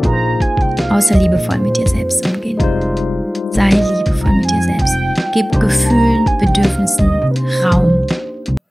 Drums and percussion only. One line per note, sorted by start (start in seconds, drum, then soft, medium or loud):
0.03 kick loud
0.03 closed hi-hat medium
0.40 kick medium
0.40 closed hi-hat medium
0.57 kick medium
0.57 closed hi-hat soft
0.77 snare loud
0.77 closed hi-hat medium
1.13 kick medium
1.13 closed hi-hat medium
1.51 closed hi-hat medium
1.86 kick medium
1.86 closed hi-hat medium
2.23 snare loud
2.23 closed hi-hat medium
2.60 kick loud
2.60 closed hi-hat medium
2.81 closed hi-hat soft
2.97 closed hi-hat medium
3.35 closed hi-hat medium
3.54 closed hi-hat soft
3.71 snare loud
3.71 closed hi-hat medium
4.06 kick medium
4.06 closed hi-hat medium
4.26 kick medium
4.43 closed hi-hat medium
4.79 kick medium
4.79 closed hi-hat medium
5.16 snare loud
5.16 closed hi-hat medium
5.53 kick loud
5.53 closed hi-hat medium
5.74 closed hi-hat soft
5.90 closed hi-hat medium
6.26 kick medium
6.26 closed hi-hat medium
6.43 kick medium
6.43 closed hi-hat soft
6.63 snare loud
6.63 closed hi-hat medium
6.98 kick medium
6.98 closed hi-hat medium
7.36 closed hi-hat medium
7.72 kick medium
7.72 closed hi-hat medium
8.08 snare loud
8.08 closed hi-hat medium
8.46 closed hi-hat medium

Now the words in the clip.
Außer liebevoll mit dir selbst umgehen. Sei liebevoll mit dir selbst. Gib Gefühlen, Bedürfnissen Raum.